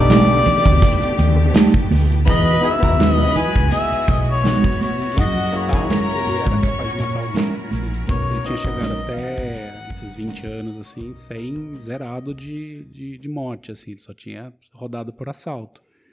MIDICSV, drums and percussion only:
0, 0, Header, 1, 2, 480
1, 0, Start_track
1, 0, Key_signature, 5, "major"
1, 0, Tempo, 727273
1, 1500, Time_signature, 4, 2, 24, 8
1, 9629, End_track
2, 0, Start_track
2, 0, Title_t, "Drums"
2, 66, Note_on_c, 9, 63, 69
2, 67, Note_on_c, 9, 42, 74
2, 73, Note_on_c, 9, 38, 104
2, 132, Note_off_c, 9, 63, 0
2, 133, Note_off_c, 9, 42, 0
2, 139, Note_off_c, 9, 38, 0
2, 302, Note_on_c, 9, 42, 73
2, 306, Note_on_c, 9, 64, 77
2, 368, Note_off_c, 9, 42, 0
2, 372, Note_off_c, 9, 64, 0
2, 433, Note_on_c, 9, 36, 76
2, 433, Note_on_c, 9, 64, 74
2, 499, Note_off_c, 9, 36, 0
2, 499, Note_off_c, 9, 64, 0
2, 541, Note_on_c, 9, 42, 88
2, 543, Note_on_c, 9, 36, 91
2, 547, Note_on_c, 9, 38, 33
2, 550, Note_on_c, 9, 62, 54
2, 607, Note_off_c, 9, 42, 0
2, 609, Note_off_c, 9, 36, 0
2, 613, Note_off_c, 9, 38, 0
2, 616, Note_off_c, 9, 62, 0
2, 672, Note_on_c, 9, 42, 54
2, 738, Note_off_c, 9, 42, 0
2, 785, Note_on_c, 9, 42, 71
2, 789, Note_on_c, 9, 62, 54
2, 851, Note_off_c, 9, 42, 0
2, 855, Note_off_c, 9, 62, 0
2, 1017, Note_on_c, 9, 63, 73
2, 1019, Note_on_c, 9, 42, 82
2, 1027, Note_on_c, 9, 38, 110
2, 1083, Note_off_c, 9, 63, 0
2, 1085, Note_off_c, 9, 42, 0
2, 1093, Note_off_c, 9, 38, 0
2, 1149, Note_on_c, 9, 36, 80
2, 1215, Note_off_c, 9, 36, 0
2, 1258, Note_on_c, 9, 63, 64
2, 1268, Note_on_c, 9, 46, 76
2, 1324, Note_off_c, 9, 63, 0
2, 1334, Note_off_c, 9, 46, 0
2, 1399, Note_on_c, 9, 42, 48
2, 1465, Note_off_c, 9, 42, 0
2, 1502, Note_on_c, 9, 36, 109
2, 1502, Note_on_c, 9, 42, 87
2, 1505, Note_on_c, 9, 62, 50
2, 1568, Note_off_c, 9, 36, 0
2, 1568, Note_off_c, 9, 42, 0
2, 1571, Note_off_c, 9, 62, 0
2, 1740, Note_on_c, 9, 42, 61
2, 1806, Note_off_c, 9, 42, 0
2, 1866, Note_on_c, 9, 36, 86
2, 1932, Note_off_c, 9, 36, 0
2, 1981, Note_on_c, 9, 42, 69
2, 1981, Note_on_c, 9, 63, 73
2, 1987, Note_on_c, 9, 38, 104
2, 2047, Note_off_c, 9, 42, 0
2, 2047, Note_off_c, 9, 63, 0
2, 2053, Note_off_c, 9, 38, 0
2, 2216, Note_on_c, 9, 64, 81
2, 2218, Note_on_c, 9, 42, 76
2, 2282, Note_off_c, 9, 64, 0
2, 2284, Note_off_c, 9, 42, 0
2, 2347, Note_on_c, 9, 36, 93
2, 2413, Note_off_c, 9, 36, 0
2, 2454, Note_on_c, 9, 42, 78
2, 2455, Note_on_c, 9, 62, 59
2, 2520, Note_off_c, 9, 42, 0
2, 2521, Note_off_c, 9, 62, 0
2, 2591, Note_on_c, 9, 42, 55
2, 2657, Note_off_c, 9, 42, 0
2, 2693, Note_on_c, 9, 36, 95
2, 2698, Note_on_c, 9, 62, 53
2, 2698, Note_on_c, 9, 64, 75
2, 2699, Note_on_c, 9, 42, 66
2, 2759, Note_off_c, 9, 36, 0
2, 2764, Note_off_c, 9, 62, 0
2, 2764, Note_off_c, 9, 64, 0
2, 2765, Note_off_c, 9, 42, 0
2, 2930, Note_on_c, 9, 63, 80
2, 2938, Note_on_c, 9, 42, 75
2, 2946, Note_on_c, 9, 38, 106
2, 2996, Note_off_c, 9, 63, 0
2, 3004, Note_off_c, 9, 42, 0
2, 3012, Note_off_c, 9, 38, 0
2, 3064, Note_on_c, 9, 36, 83
2, 3130, Note_off_c, 9, 36, 0
2, 3173, Note_on_c, 9, 63, 70
2, 3187, Note_on_c, 9, 42, 72
2, 3239, Note_off_c, 9, 63, 0
2, 3253, Note_off_c, 9, 42, 0
2, 3312, Note_on_c, 9, 42, 49
2, 3378, Note_off_c, 9, 42, 0
2, 3411, Note_on_c, 9, 62, 47
2, 3416, Note_on_c, 9, 42, 82
2, 3417, Note_on_c, 9, 36, 122
2, 3477, Note_off_c, 9, 62, 0
2, 3482, Note_off_c, 9, 42, 0
2, 3483, Note_off_c, 9, 36, 0
2, 3652, Note_on_c, 9, 42, 67
2, 3657, Note_on_c, 9, 62, 29
2, 3718, Note_off_c, 9, 42, 0
2, 3723, Note_off_c, 9, 62, 0
2, 3781, Note_on_c, 9, 36, 91
2, 3847, Note_off_c, 9, 36, 0
2, 3895, Note_on_c, 9, 42, 81
2, 3896, Note_on_c, 9, 63, 66
2, 3901, Note_on_c, 9, 38, 106
2, 3961, Note_off_c, 9, 42, 0
2, 3962, Note_off_c, 9, 63, 0
2, 3967, Note_off_c, 9, 38, 0
2, 4136, Note_on_c, 9, 42, 70
2, 4202, Note_off_c, 9, 42, 0
2, 4261, Note_on_c, 9, 64, 69
2, 4268, Note_on_c, 9, 36, 93
2, 4327, Note_off_c, 9, 64, 0
2, 4334, Note_off_c, 9, 36, 0
2, 4373, Note_on_c, 9, 62, 61
2, 4378, Note_on_c, 9, 36, 87
2, 4379, Note_on_c, 9, 42, 73
2, 4385, Note_on_c, 9, 38, 34
2, 4439, Note_off_c, 9, 62, 0
2, 4444, Note_off_c, 9, 36, 0
2, 4445, Note_off_c, 9, 42, 0
2, 4451, Note_off_c, 9, 38, 0
2, 4610, Note_on_c, 9, 62, 53
2, 4623, Note_on_c, 9, 42, 74
2, 4676, Note_off_c, 9, 62, 0
2, 4689, Note_off_c, 9, 42, 0
2, 4848, Note_on_c, 9, 63, 76
2, 4858, Note_on_c, 9, 42, 73
2, 4866, Note_on_c, 9, 38, 105
2, 4914, Note_off_c, 9, 63, 0
2, 4924, Note_off_c, 9, 42, 0
2, 4932, Note_off_c, 9, 38, 0
2, 5090, Note_on_c, 9, 63, 67
2, 5104, Note_on_c, 9, 42, 69
2, 5156, Note_off_c, 9, 63, 0
2, 5170, Note_off_c, 9, 42, 0
2, 5238, Note_on_c, 9, 42, 54
2, 5304, Note_off_c, 9, 42, 0
2, 5329, Note_on_c, 9, 62, 51
2, 5340, Note_on_c, 9, 36, 111
2, 5342, Note_on_c, 9, 42, 87
2, 5395, Note_off_c, 9, 62, 0
2, 5406, Note_off_c, 9, 36, 0
2, 5408, Note_off_c, 9, 42, 0
2, 5574, Note_on_c, 9, 62, 33
2, 5578, Note_on_c, 9, 42, 69
2, 5640, Note_off_c, 9, 62, 0
2, 5644, Note_off_c, 9, 42, 0
2, 5706, Note_on_c, 9, 36, 91
2, 5772, Note_off_c, 9, 36, 0
2, 5813, Note_on_c, 9, 63, 67
2, 5820, Note_on_c, 9, 42, 83
2, 5826, Note_on_c, 9, 38, 100
2, 5879, Note_off_c, 9, 63, 0
2, 5886, Note_off_c, 9, 42, 0
2, 5892, Note_off_c, 9, 38, 0
2, 6053, Note_on_c, 9, 64, 73
2, 6062, Note_on_c, 9, 42, 72
2, 6119, Note_off_c, 9, 64, 0
2, 6128, Note_off_c, 9, 42, 0
2, 6189, Note_on_c, 9, 36, 91
2, 6255, Note_off_c, 9, 36, 0
2, 6296, Note_on_c, 9, 62, 51
2, 6301, Note_on_c, 9, 42, 78
2, 6307, Note_on_c, 9, 38, 38
2, 6362, Note_off_c, 9, 62, 0
2, 6367, Note_off_c, 9, 42, 0
2, 6373, Note_off_c, 9, 38, 0
2, 6431, Note_on_c, 9, 42, 54
2, 6497, Note_off_c, 9, 42, 0
2, 6535, Note_on_c, 9, 62, 53
2, 6535, Note_on_c, 9, 64, 73
2, 6536, Note_on_c, 9, 36, 92
2, 6544, Note_on_c, 9, 42, 62
2, 6601, Note_off_c, 9, 62, 0
2, 6601, Note_off_c, 9, 64, 0
2, 6602, Note_off_c, 9, 36, 0
2, 6610, Note_off_c, 9, 42, 0
2, 6773, Note_on_c, 9, 63, 80
2, 6782, Note_on_c, 9, 42, 80
2, 6790, Note_on_c, 9, 38, 109
2, 6839, Note_off_c, 9, 63, 0
2, 6848, Note_off_c, 9, 42, 0
2, 6856, Note_off_c, 9, 38, 0
2, 6909, Note_on_c, 9, 36, 81
2, 6975, Note_off_c, 9, 36, 0
2, 7016, Note_on_c, 9, 63, 64
2, 7031, Note_on_c, 9, 42, 71
2, 7082, Note_off_c, 9, 63, 0
2, 7097, Note_off_c, 9, 42, 0
2, 7163, Note_on_c, 9, 42, 56
2, 7229, Note_off_c, 9, 42, 0
2, 7259, Note_on_c, 9, 62, 51
2, 7265, Note_on_c, 9, 36, 122
2, 7268, Note_on_c, 9, 42, 76
2, 7325, Note_off_c, 9, 62, 0
2, 7331, Note_off_c, 9, 36, 0
2, 7334, Note_off_c, 9, 42, 0
2, 7503, Note_on_c, 9, 42, 67
2, 7507, Note_on_c, 9, 62, 35
2, 7569, Note_off_c, 9, 42, 0
2, 7573, Note_off_c, 9, 62, 0
2, 7630, Note_on_c, 9, 36, 95
2, 7696, Note_off_c, 9, 36, 0
2, 7744, Note_on_c, 9, 63, 72
2, 7747, Note_on_c, 9, 42, 80
2, 7753, Note_on_c, 9, 38, 105
2, 7810, Note_off_c, 9, 63, 0
2, 7813, Note_off_c, 9, 42, 0
2, 7819, Note_off_c, 9, 38, 0
2, 7981, Note_on_c, 9, 64, 74
2, 7986, Note_on_c, 9, 42, 64
2, 8047, Note_off_c, 9, 64, 0
2, 8052, Note_off_c, 9, 42, 0
2, 8110, Note_on_c, 9, 64, 65
2, 8114, Note_on_c, 9, 36, 88
2, 8176, Note_off_c, 9, 64, 0
2, 8180, Note_off_c, 9, 36, 0
2, 8219, Note_on_c, 9, 62, 55
2, 8225, Note_on_c, 9, 36, 90
2, 8225, Note_on_c, 9, 42, 78
2, 8285, Note_off_c, 9, 62, 0
2, 8291, Note_off_c, 9, 36, 0
2, 8291, Note_off_c, 9, 42, 0
2, 8462, Note_on_c, 9, 62, 53
2, 8471, Note_on_c, 9, 42, 65
2, 8528, Note_off_c, 9, 62, 0
2, 8537, Note_off_c, 9, 42, 0
2, 8696, Note_on_c, 9, 63, 81
2, 8703, Note_on_c, 9, 42, 73
2, 8712, Note_on_c, 9, 38, 105
2, 8762, Note_off_c, 9, 63, 0
2, 8769, Note_off_c, 9, 42, 0
2, 8778, Note_off_c, 9, 38, 0
2, 8831, Note_on_c, 9, 36, 87
2, 8897, Note_off_c, 9, 36, 0
2, 8937, Note_on_c, 9, 63, 66
2, 8945, Note_on_c, 9, 46, 68
2, 9003, Note_off_c, 9, 63, 0
2, 9011, Note_off_c, 9, 46, 0
2, 9078, Note_on_c, 9, 42, 47
2, 9144, Note_off_c, 9, 42, 0
2, 9629, End_track
0, 0, End_of_file